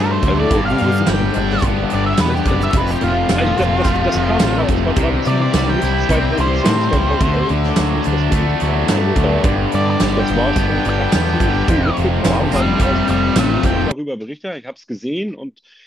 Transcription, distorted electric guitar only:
Already playing: F#3 A3 D4
0.25 F#3
0.53 G2
0.80 D3
1.09 G3
1.36 D4
1.64 B3
1.92 G3
2.19 B3
2.47 G3
2.76 F2
3.04 C3
3.32 F3
3.60 C4
3.86 A3
4.14 F3
4.44 A3
4.70 F3
4.98 C3
5.27 C3
5.54 G3
5.83 E4
6.12 C4
6.40 G3
6.67 C4
6.96 G3
7.23 D3
7.51 D3
7.79 F#3
8.07 D4
8.35 A3
8.63 F#3
8.92 A3
9.19 F#3
9.47 G2
9.73 D3
10.02 G3
10.30 D4
10.58 B3
10.86 G3
11.14 B3
11.42 G3
11.70 F2
11.98 C3
12.25 F3
12.52 C4
12.81 A3
13.09 F3
13.35 A3
13.64 F3

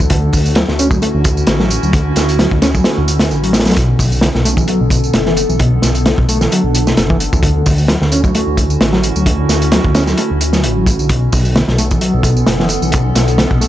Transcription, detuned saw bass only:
0.00 D2
0.33 D2
0.68 D2
1.02 D2
1.14 D2
1.48 A1
1.83 D2
2.16 D2
2.51 D2
2.97 D2
3.31 A1
3.66 B1
3.99 B1
4.35 B1
4.68 B1
4.80 B1
5.14 F#1
5.49 B1
5.83 B1
6.18 B1
6.64 B1
6.97 F#1
7.33 D2
7.66 D2
8.01 D2
8.34 D2
8.47 D2
8.80 A1
9.16 D2
9.49 D2
9.84 D2
10.30 D2
10.64 A1
10.99 B1
11.33 B1
11.68 B1
12.01 B1
12.13 B1
12.47 F#1
12.82 B1
13.15 B1
13.51 B1

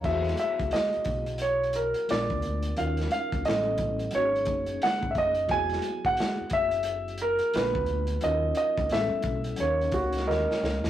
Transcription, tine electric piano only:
Already playing: F5
0.03 F#3 B3 E4 F#4
0.08 G#4
2.09 G#3 B3 D4 F4 A#4
2.77 F#3 C#4 D#4 F4 A#4
3.45 G3 B3 C#4 E4 A4
4.12 F#3 A#3 C#4
4.16 D#4 F#4
4.24 G#4
5.48 F#3 B3 F#4
5.53 E4 G#4
7.54 G#3 B3 D4 F4 A4
7.63 A#3
8.22 F#3 C#4 D#4 F4 A#4
8.91 G3 B3 C#4 E4 G#4
9.00 A4
9.58 F#3 C#4 D#4 F5
9.63 A#4

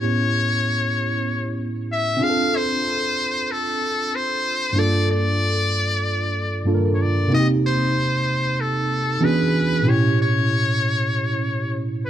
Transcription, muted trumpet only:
0.00 C#5
1.92 E5
2.23 F5
2.56 C5
3.52 A4
4.16 C5
4.79 D5
5.11 D5
6.95 C#5
7.02 D5
7.34 D#5
7.66 C5
8.60 A4
9.24 B4
9.89 C#5
10.22 C#5
12.05 B4

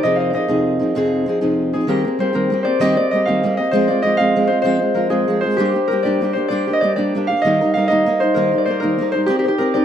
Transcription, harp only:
Already playing: G4 A#4 C5
0.03 D#5
0.16 F5
0.20 D#5
0.30 D5
0.35 D#5
1.74 G#4
1.89 A#4
2.20 C5
2.35 A#4
2.63 C5 D5
2.81 D#5
2.97 D5
3.11 D#5
3.25 F5
3.57 D#5
3.71 C5
3.88 D5
4.02 D#5
4.17 F5
4.47 C5
4.62 C5
4.95 A#4
5.10 G#4
5.41 C5
5.57 G4
5.88 A#4
6.03 D5
6.33 C5
6.48 D5
6.73 D#5
6.81 D5
6.96 D5
7.27 F5
7.42 D#5
7.74 F5
7.88 D#5
8.20 C5
8.34 A#4
8.58 D5
8.65 C5
8.80 A#4
9.12 C5
9.26 G4
9.39 G4
9.48 G4
9.58 A#4
9.74 D5

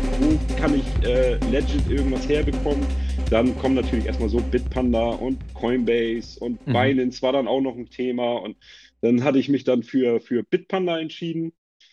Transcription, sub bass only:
Already playing: D1
0.31 A1
0.59 E1
0.86 G1
1.60 B1
2.07 E1
2.34 G1
2.71 C2
3.28 D2
3.83 C2
4.57 C2
5.04 D1
5.31 C2
5.59 D1
6.24 A1
6.51 E1
6.79 G1
7.53 B1
8.00 E1
8.27 G1
8.82 B1
9.01 D2

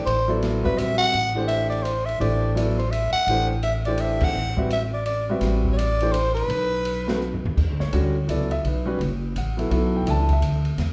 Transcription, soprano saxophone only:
0.06 C5
0.65 B4
0.78 E5
0.98 F#5
1.48 E5
1.70 D5
1.83 C5
2.05 E5
2.21 D5
2.79 C5
2.91 E5
3.13 F#5
3.63 E5
3.86 D5
4.00 E5
4.24 F#5
4.73 E5
4.94 D5
5.06 D5
5.73 C#5
5.77 D5
6.12 C5
6.35 B4

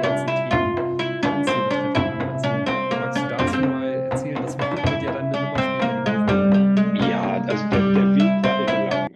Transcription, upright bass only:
Already playing: C3
0.52 C3
1.25 C3
1.96 C3
2.68 C3
3.40 C3
4.12 C3
4.84 C3
5.55 C3
6.28 C3
7.00 C3
7.72 C3
8.44 C3

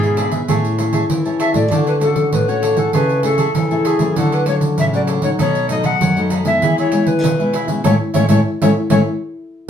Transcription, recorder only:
Already playing: G#4
1.40 E5
1.55 D5
1.87 B4
2.02 A4
2.33 B4
2.49 C#5
2.78 A4
2.95 B4
3.24 A4
3.86 G#4
4.17 A4
4.34 B4
4.48 C#5
4.79 E5
4.95 D5
5.24 C#5
5.41 C#5
5.70 D#5
5.86 F#5
6.46 E5
6.79 C#5
7.07 B4
7.85 C#5
8.15 C#5
8.30 C#5
8.62 C#5
8.90 C#5

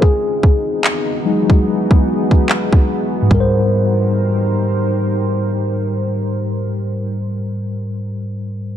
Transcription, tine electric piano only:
0.02 G#4
1.26 F#3 G#3 D#4
3.22 G#2
3.29 G3
3.34 A#4
3.40 C5

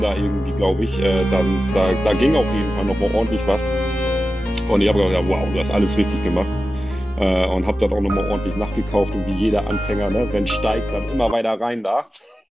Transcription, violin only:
Already playing: G#4
0.93 G4
1.69 G#4
2.88 A#4
3.26 C5
4.45 A#4
4.87 G#4
8.10 D#5
8.32 C5
8.51 D#5
8.71 C5
8.92 D#5
9.12 C5
9.31 D#5
9.52 C5
9.72 D#5
9.92 C5
10.11 D#5
10.30 C5
10.50 D#5
10.69 C5
10.89 D#5
11.07 C5
11.28 G4

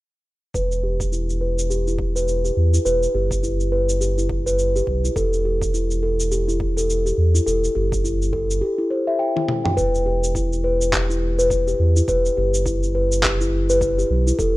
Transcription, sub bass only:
0.54 E1
2.57 E2
2.85 E1
3.14 F#1
4.87 B1
5.16 E1
7.18 E2
7.47 E1
7.76 F#1
9.77 E1
11.79 E2
12.08 E1
12.37 F#1
14.10 B1
14.39 E1

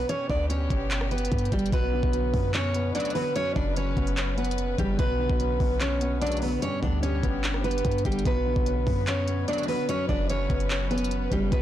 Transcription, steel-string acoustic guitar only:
0.09 C#4 C#5
0.30 D4 D5
0.50 C#4 C#5
1.11 B3 B4
1.52 G3 G4
1.73 B3 B4
2.54 C#4 C#5
2.95 D4 D5
3.15 B3 B4
3.36 C#4 C#5
3.56 D4 D5
3.77 C#4 C#5
4.38 B3 B4
4.79 G3 G4
4.99 B3 B4
5.81 C#4 C#5
6.21 D4 D5
6.42 B3 B4
6.62 C#4 C#5
6.83 D4 D5
7.03 C#4 C#5
7.64 B3 B4
8.06 G3 G4
8.26 B3 B4
9.08 C#4 C#5
9.48 D4 D5
9.68 B3 B4
9.89 C#4 C#5
10.09 D4 D5
10.30 C#4 C#5
10.91 B3 B4
11.32 G3 G4
11.52 B3 B4

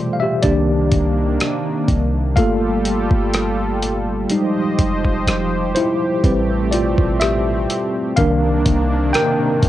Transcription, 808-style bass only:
0.44 C2
0.92 C2
1.88 C2
2.37 G1
3.11 G1
4.79 F1
5.27 F1
6.24 A1
6.98 A1
8.18 C2
8.66 C2
9.63 C2

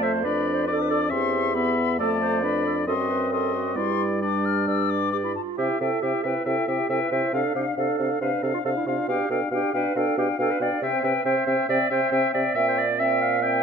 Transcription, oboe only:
0.02 E5
0.24 D5
0.68 D5
0.90 D5
1.10 E5
1.55 E5
1.99 D5
2.87 D#5
3.33 D#5
3.77 D5
4.22 D5
4.68 D5
5.59 E5
5.81 E5
6.02 E5
6.24 E5
6.45 E5
6.68 E5
6.90 E5
7.12 E5
7.34 F5
7.55 F5
7.77 F5
7.99 F5
8.21 F5
8.44 F5
8.66 F5
8.88 F5
9.09 F5
9.31 F5
9.52 F5
9.74 F5
9.96 F5
10.18 F5
10.39 F5
10.61 F5
10.83 E5
11.04 E5
11.25 E5
11.47 E5
11.68 E5
11.90 E5
12.12 E5
12.34 E5
12.55 E5
12.99 E5
13.42 E5

